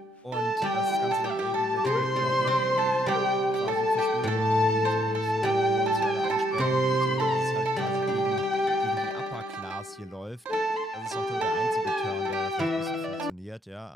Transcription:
0.00 0.34 A4 soft
0.00 0.65 D5 soft
0.32 0.61 A4 medium
0.32 0.64 A4 medium
0.32 0.65 A5 medium
0.32 0.67 A5 medium
0.62 2.15 G3 medium
0.62 1.23 G4 medium
0.62 0.93 G4 medium
0.62 1.23 G5 medium
0.62 1.13 G5 loud
0.93 1.06 E4 medium
1.11 1.24 A4 medium
1.11 1.26 A5 medium
1.23 1.86 G4 medium
1.23 1.37 G4 medium
1.23 1.37 G5 medium
1.23 1.32 G5 medium
1.30 1.41 E5 medium
1.38 1.54 G4 medium
1.38 1.57 G5 medium
1.38 1.56 G5 medium
1.54 1.83 A4 medium
1.54 1.76 A5 medium
1.54 1.87 A5 medium
1.77 1.86 D6 medium
1.84 3.66 C3 soft
1.84 3.09 C5 medium
1.84 2.43 C5 medium
1.84 2.43 C6 medium
1.84 2.81 C6 loud
2.16 3.05 G3 soft
2.44 3.67 C4 soft
2.44 2.75 C5 medium
2.44 2.50 D6 medium
2.49 3.09 C6 medium
2.78 3.05 A4 medium
2.78 3.07 A5 medium
3.06 4.83 G3 medium
3.06 3.68 G4 medium
3.06 3.49 G4 medium
3.06 3.52 G5 medium
3.06 3.49 G5 medium
3.53 3.67 G4 medium
3.53 3.70 G5 medium
3.66 4.24 A4 medium
3.66 3.94 A4 medium
3.66 3.99 A5 medium
3.66 3.77 A5 medium
3.75 3.83 G5 medium
3.81 4.25 A5 medium
3.98 4.24 G4 medium
3.98 4.29 G5 medium
4.24 6.00 A2 medium
4.24 5.44 A4 medium
4.24 5.13 A5 loud
4.28 4.81 A4 medium
4.28 5.15 A5 loud
4.85 5.12 C5 medium
5.15 5.42 A4 medium
5.15 5.46 A5 loud
5.42 7.20 G3 medium
5.42 6.01 G4 medium
5.42 5.84 G4 medium
5.42 5.88 G5 medium
5.42 5.89 G5 medium
5.86 6.00 A4 medium
5.86 6.02 A5 medium
5.86 6.03 A5 medium
6.00 6.62 G4 medium
6.00 6.23 G4 medium
6.00 6.33 G5 medium
6.00 6.32 G5 loud
6.24 6.29 C5 medium
6.30 6.58 A4 medium
6.30 6.52 A5 medium
6.30 6.37 C6 medium
6.36 6.59 A5 medium
6.53 6.63 D6 medium
6.58 8.37 C3 medium
6.58 7.16 C5 medium
6.58 7.23 C5 medium
6.58 6.98 C6 loud
6.58 7.21 C6 loud
7.00 7.21 C6 medium
7.00 7.05 D6 medium
7.19 7.61 A4 medium
7.19 7.80 A4 medium
7.19 7.79 A5 medium
7.19 7.78 A5 loud
7.66 7.78 A4 medium
7.76 9.58 G3 medium
7.76 9.90 G4 medium
7.76 7.85 G4 medium
7.76 9.90 G5 medium
7.76 9.87 G5 medium
7.87 7.93 G4 soft
7.95 8.01 G4 medium
8.02 8.08 G4 soft
8.07 9.27 D4 soft
8.07 8.15 G4 soft
8.18 8.23 G4 soft
8.25 8.30 G4 soft
8.32 8.36 G4 soft
8.37 9.59 G4 soft
8.37 8.42 G4 soft
8.43 8.50 G4 soft
8.53 8.57 G4 soft
8.58 8.65 G4 soft
8.67 8.72 G4 soft
8.67 9.90 A4 soft
8.74 8.79 G4 soft
8.80 8.87 G4 soft
8.89 8.95 G4 soft
8.97 9.03 G4 soft
8.97 10.21 D5 soft
9.04 9.10 G4 soft
9.11 9.17 G4 soft
9.19 9.25 G4 soft
9.26 9.32 G4 soft
9.34 9.39 G4 soft
9.41 9.47 G4 soft
9.49 9.52 G4 soft
9.53 9.61 G4 medium
9.62 9.69 G4 soft
9.70 9.78 G4 soft
10.46 10.52 C5 soft
10.50 10.74 A4 medium
10.50 10.75 A4 medium
10.50 10.78 A5 medium
10.76 10.85 C6 medium
10.84 10.95 A5 medium
10.93 11.03 G5 medium
11.02 11.04 A5 medium
11.02 11.12 A5 medium
11.06 11.11 A4 soft
11.11 11.40 G4 medium
11.11 11.41 G4 medium
11.11 11.42 G5 medium
11.40 11.87 A4 medium
11.40 11.83 A4 medium
11.40 11.88 A5 medium
11.86 12.61 G4 medium
11.86 12.22 G4 medium
11.86 12.31 G5 medium
12.25 12.32 A4 medium
12.32 12.60 G4 medium
12.32 12.62 G5 medium
12.59 13.30 E3 medium
12.59 12.85 E4 medium
12.59 12.83 E4 medium
12.59 12.88 E5 medium
12.86 12.96 G5 medium
12.94 13.05 E5 medium
13.04 13.14 D5 medium
13.13 13.21 E5 medium
13.20 13.30 D4 medium
13.20 13.30 D5 medium

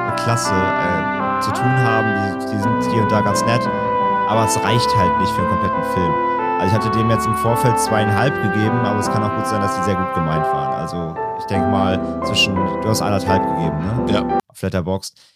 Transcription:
0.00 0.43 B1 soft
0.00 0.49 B2 soft
0.00 0.49 G3 soft
0.00 0.11 D4 soft
0.00 0.11 F4 medium
0.00 0.33 G4 soft
0.09 0.46 D4 soft
0.09 0.44 E4 medium
0.44 2.58 C2 soft
0.44 1.21 D4 medium
0.83 1.44 G2 soft
1.20 1.81 G3 soft
1.20 1.58 C4 medium
1.57 2.16 C4 soft
1.57 2.35 G4 medium
1.95 2.49 E4 soft
2.30 2.63 C4 soft
2.62 3.61 B1 soft
2.62 3.32 B4 medium
2.96 3.50 G#3 soft
3.30 3.61 D4 soft
3.30 3.61 E4 soft
3.30 3.66 C5 medium
3.65 4.66 A1 soft
3.65 4.36 B4 medium
4.00 4.55 G3 soft
4.33 4.64 C4 soft
4.33 4.65 E4 soft
4.33 4.67 A4 medium
4.67 6.71 D2 soft
4.67 5.40 B4 medium
5.04 5.59 A2 soft
5.38 5.93 A3 soft
5.38 5.75 C5 medium
5.73 6.27 C4 soft
5.73 6.41 B4 medium
6.07 6.62 F4 soft
6.39 6.76 C4 soft
6.39 6.75 A4 medium
6.76 7.85 D2 soft
6.76 7.49 F#4 medium
7.13 7.73 A3 soft
7.48 7.84 C4 soft
7.48 7.84 D4 soft
7.48 7.86 A4 medium
7.87 9.03 G2 soft
7.87 8.66 G4 medium
8.26 8.89 F3 soft
8.65 9.08 B3 soft
8.65 9.02 B3 soft
8.65 9.03 D4 soft
9.01 11.47 C2 soft
9.01 11.48 E3 soft
9.01 11.48 G3 soft
9.01 11.49 C4 soft
9.06 11.17 C4 medium
10.35 11.13 G4 soft
10.35 11.13 E5 soft
10.35 11.17 G5 medium
11.16 11.51 A4 soft
11.16 11.53 A5 soft
11.53 11.87 E2 soft
11.53 12.19 G4 soft
11.53 12.19 E5 soft
11.53 12.22 G5 medium
11.89 12.20 E3 soft
11.89 12.20 G3 soft
11.89 12.20 C4 soft
12.22 12.54 E3 soft
12.22 12.55 G3 soft
12.22 12.55 C4 soft
12.22 12.55 C5 soft
12.22 12.57 C6 medium
12.56 12.89 E3 soft
12.56 12.89 G3 soft
12.56 12.90 C4 soft
12.56 13.23 B4 soft
12.56 13.26 B5 medium
12.92 13.23 E3 soft
12.92 13.23 G3 soft
12.92 13.24 C4 soft
13.27 13.59 E3 soft
13.27 13.60 G3 soft
13.27 13.60 C4 soft
13.27 14.27 A4 soft
13.27 14.30 A5 medium
13.63 13.96 D2 soft
13.96 14.27 F3 soft
13.96 14.27 G3 soft
13.96 14.28 B3 soft
14.29 14.40 F3 soft
14.29 14.40 G3 soft
14.29 14.40 B3 soft
14.29 14.40 G4 soft
14.29 14.40 G5 medium

